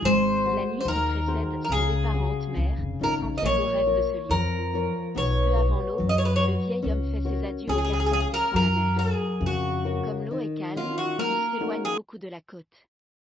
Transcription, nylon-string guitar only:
\new Staff \with { instrumentName = "Nylon-string guitar" } { \time 2/4 \key fis \major \tempo 4 = 70 gis8 <fis' gis' bis'>8 dis8 <fis' gis' bis'>8 | cis8 <cis' fis' gis'>8 cis8 <cis' dis' eis'>8 | ais8 <eis' ais' cis''>8 eis8 <eis' ais' cis''>8 | b8 <fis' b' cis''>8 fis8 <fis' b' cis''>8 |
cis'8 <fis' ais' cis''>8 cis'8 <gis' cis'' eis''>8 | fis8 <fis' ais' cis''>8 cis8 <fis' ais' cis''>8 | \key ees \minor ees8 <des' ees' ges'>8 bes8 <des' ees' ges'>8 | }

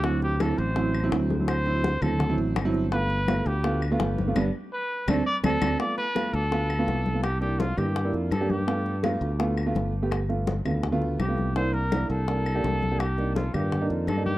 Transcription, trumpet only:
\new Staff \with { instrumentName = "Trumpet" } { \time 4/4 \key g \mixolydian \tempo 4 = 167 fis'8 g'8 a'8 c''4. r4 | c''4. a'4 r4. | b'4. g'4 r4. | r4 b'4 a'8 d''8 a'4 |
d''8 b'4 a'2~ a'8 | g'8 g'8 f'8 g'4 r8 a'8 g'8~ | g'4 r2. | r2. g'4 |
c''8 bes'4 a'2~ a'8 | g'4 f'8 g'4 r8 a'8 g'8 | }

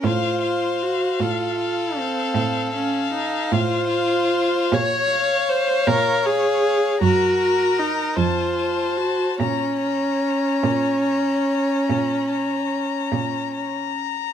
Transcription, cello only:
\new Staff \with { instrumentName = "Cello" } { \clef bass \time 12/8 \key bes \minor \tempo 4. = 51 a,4. a,4. a,4. a,4. | bes,4. bes,4. ges,4. f,4. | bes,4. bes,4. bes,4. bes,4. | }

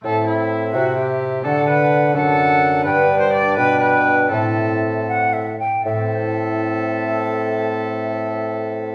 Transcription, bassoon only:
\new Staff \with { instrumentName = "Bassoon" } { \clef bass \time 6/8 \key a \dorian \tempo 4. = 80 a,4. c4. | d4. fis,4. | g,4. b,4. | a,2~ a,8 r8 |
a,2.~ | a,2. | }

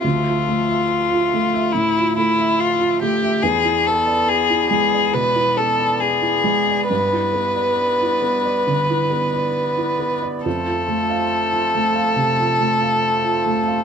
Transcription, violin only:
\new Staff \with { instrumentName = "Violin" } { \time 4/4 \key g \mixolydian \tempo 4 = 70 f'2 e'8 e'8 f'8 g'8 | gis'8 a'8 gis'8 gis'8 b'8 a'8 gis'4 | b'2.~ b'8. r16 | a'1 | }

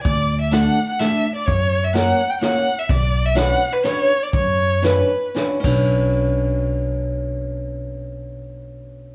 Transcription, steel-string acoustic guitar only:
\new Staff \with { instrumentName = "Steel-string acoustic guitar" } { \time 3/4 \key b \minor \tempo 4 = 122 r4 <a d' fis' a'>8 r8 <a d' fis' a'>8 r8 | r4 <ais cis' fis' ais'>8 r8 <ais cis' fis' ais'>8 r8 | r4 <cis' d' fis' b'>8 r8 <cis' d' fis' b'>8 r8 | r4 <cis' d' fis' b'>8 r8 <cis' d' fis' b'>8 <cis' d' fis' b'>8~ |
<cis' d' fis' b'>2.~ | <cis' d' fis' b'>2. | }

